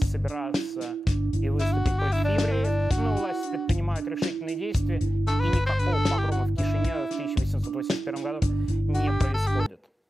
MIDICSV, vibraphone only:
0, 0, Header, 1, 2, 480
1, 0, Start_track
1, 0, Key_signature, 1, "major"
1, 0, Tempo, 524934
1, 16, Time_signature, 7, 3, 24, 8
1, 8836, End_track
2, 0, Start_track
2, 0, Title_t, "Vibraphone"
2, 0, Program_c, 0, 11
2, 261, Note_on_c, 0, 62, 61
2, 458, Note_off_c, 0, 62, 0
2, 498, Note_on_c, 0, 64, 78
2, 895, Note_off_c, 0, 64, 0
2, 979, Note_on_c, 0, 62, 73
2, 1177, Note_off_c, 0, 62, 0
2, 1218, Note_on_c, 0, 64, 68
2, 1416, Note_off_c, 0, 64, 0
2, 1461, Note_on_c, 0, 62, 69
2, 1658, Note_off_c, 0, 62, 0
2, 1943, Note_on_c, 0, 62, 72
2, 2139, Note_off_c, 0, 62, 0
2, 2185, Note_on_c, 0, 64, 75
2, 2579, Note_off_c, 0, 64, 0
2, 2662, Note_on_c, 0, 62, 76
2, 2859, Note_off_c, 0, 62, 0
2, 2903, Note_on_c, 0, 64, 69
2, 3100, Note_off_c, 0, 64, 0
2, 3146, Note_on_c, 0, 62, 72
2, 3342, Note_off_c, 0, 62, 0
2, 3621, Note_on_c, 0, 62, 70
2, 3818, Note_off_c, 0, 62, 0
2, 3863, Note_on_c, 0, 64, 81
2, 4258, Note_off_c, 0, 64, 0
2, 4342, Note_on_c, 0, 62, 72
2, 4539, Note_off_c, 0, 62, 0
2, 4579, Note_on_c, 0, 64, 63
2, 4777, Note_off_c, 0, 64, 0
2, 4822, Note_on_c, 0, 62, 74
2, 5019, Note_off_c, 0, 62, 0
2, 5302, Note_on_c, 0, 62, 68
2, 5499, Note_off_c, 0, 62, 0
2, 5543, Note_on_c, 0, 64, 70
2, 5938, Note_off_c, 0, 64, 0
2, 6020, Note_on_c, 0, 62, 73
2, 6218, Note_off_c, 0, 62, 0
2, 6259, Note_on_c, 0, 64, 64
2, 6457, Note_off_c, 0, 64, 0
2, 6499, Note_on_c, 0, 62, 74
2, 6697, Note_off_c, 0, 62, 0
2, 6980, Note_on_c, 0, 62, 72
2, 7178, Note_off_c, 0, 62, 0
2, 7219, Note_on_c, 0, 64, 74
2, 7616, Note_off_c, 0, 64, 0
2, 7697, Note_on_c, 0, 62, 77
2, 7896, Note_off_c, 0, 62, 0
2, 7937, Note_on_c, 0, 64, 61
2, 8136, Note_off_c, 0, 64, 0
2, 8178, Note_on_c, 0, 62, 70
2, 8377, Note_off_c, 0, 62, 0
2, 8662, Note_on_c, 0, 62, 68
2, 8836, Note_off_c, 0, 62, 0
2, 8836, End_track
0, 0, End_of_file